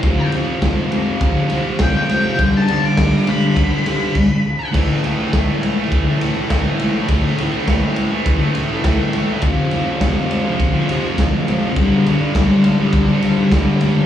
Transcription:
<<
  \new Staff \with { instrumentName = "Lead electric guitar" } { \time 4/4 \key a \minor \tempo 4 = 102 c'''8 r2 r8 g''16 g''8.~ | g''16 a''8 d'''8. b''2~ b''8 | r1 | r1 |
r1 | r1 | }
  \new Staff \with { instrumentName = "Distorted electric guitar" } { \clef bass \time 4/4 \key a \minor <f, c f>8 <f, c f>8 <f, c f>8 <f, c f>8 <f, c f>8 <f, c f>8 <f, c f>8 <f, c f>8 | <g, d g>8 <g, d g>8 <g, d g>8 <g, d g>8 <g, d g>8 <g, d g>8 r4 | <a, e a>8 <a, e a>16 <e a>16 <a, e a>16 <e a>8 <e a>8 <e a>16 <a, e a>16 <e a>16 <a, e a>8 <a, e a>16 <e a>16 | <a, e a>8 <a, e a>16 <e a>16 <a, e a>16 <e a>8 <e a>8 <e a>16 <a, e a>16 <e a>16 <a, e a>8 <a, e a>16 <e a>16 |
<f, c f>8 <f, c f>16 <c f>16 <f, c f>16 <c f>8 <c f>8 <c f>16 <f, c f>16 <c f>16 <f, c f>8 <f, c f>16 <c f>16 | <g, d g>8 <g, d g>16 <d g>16 <g, d g>16 <d g>8 <d g>8 <d g>16 <g, d g>16 <d g>16 <g, d g>8 <g, d g>16 <d g>16 | }
  \new DrumStaff \with { instrumentName = "Drums" } \drummode { \time 4/4 <bd cymr>8 cymr8 <bd cymr sn>8 cymr8 <bd cymr>8 cymr8 <bd cymr sn>8 cymr8 | <bd cymr>8 cymr8 <bd cymr sn>8 cymr8 <bd cymr>8 cymr8 <cymc bd>4 | <cymc bd>8 cymr8 <bd cymr sn>8 cymr8 <bd cymr>8 cymr8 <bd cymr sn>8 cymr8 | <bd cymr>8 cymr8 <bd cymr sn>8 cymr8 <bd cymr>8 cymr8 <bd cymr sn>8 cymr8 |
<bd cymr>8 cymr8 <bd cymr sn>8 cymr8 <bd cymr>8 cymr8 <bd cymr sn>8 cymr8 | <bd cymr>8 cymr8 <bd cymr sn>8 cymr8 <bd cymr>8 cymr8 <bd cymr sn>8 cymr8 | }
>>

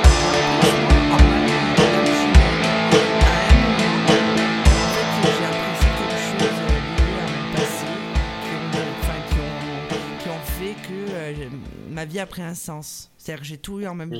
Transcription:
<<
  \new Staff \with { instrumentName = "Transistor combo organ" } { \time 4/4 \key a \minor \tempo 4 = 103 <f' a' d''>8 r8 <f' a' d''>8 r8 <f' a' d''>8 r8 <f' a' d''>8 r8 | <e' a' c''>8 r8 <e' a' c''>8 r8 <e' a' c''>8 r8 <e' a' c''>8 r8 | <e' a' c''>8 r8 <e' a' c''>8 r8 <e' a' c''>8 r8 <e' a' c''>8 r8 | <e' a' c''>8 r8 <e' a' c''>8 r8 <e' a' c''>8 r8 <e' a' c''>8 r8 |
r1 | r1 | }
  \new Staff \with { instrumentName = "Distorted electric guitar" } { \clef bass \time 4/4 \key a \minor <d a d'>8 <d a d'>8 <d a d'>8 <d a d'>8 <d a d'>8 <d a d'>8 <d a d'>8 <d a d'>8 | <a, e a>8 <a, e a>8 <a, e a>8 <a, e a>8 <a, e a>8 <a, e a>8 <a, e a>8 <a, e a>8 | <a, e a>8 <a, e a>8 <a, e a>8 <a, e a>8 <a, e a>8 <a, e a>8 <a, e a>8 <a, e a>8 | <a, e a>8 <a, e a>8 <a, e a>8 <a, e a>8 <a, e a>8 <a, e a>8 <a, e a>8 <a, e a>8 |
<d a d'>8 <d a d'>8 <d a d'>8 <d a d'>8 <d a d'>8 <d a d'>8 <d a d'>8 <d a d'>8 | <f, c f>8 <f, c f>8 <f, c f>8 <f, c f>8 <f, c f>8 <f, c f>8 <f, c f>8 <f, c f>8 | }
  \new DrumStaff \with { instrumentName = "Drums" } \drummode { \time 4/4 <cymc bd>8 cymr8 <cymr sn>8 <bd cymr>8 <bd cymr>8 cymr8 <cymr sn>8 cymr8 | <bd cymr>8 cymr8 <cymr sn>8 <bd cymr>8 <bd cymr>8 cymr8 <cymr sn>8 cymr8 | <cymc bd>8 cymr8 <cymr sn>8 cymr8 <bd cymr>8 cymr8 <cymr sn>8 <bd cymr>8 | <bd cymr>8 cymr8 <cymr sn>8 cymr8 <bd cymr>8 cymr8 <cymr sn>8 <bd cymr>8 |
<bd cymr>8 cymr8 <cymr sn>8 cymr8 <bd cymr>8 cymr8 <cymr sn>8 <bd cymr>8 | <bd cymr>8 <bd cymr>8 <cymr sn>8 cymr16 bd16 <bd cymr>8 cymr8 <cymr sn>8 <bd cymr>8 | }
>>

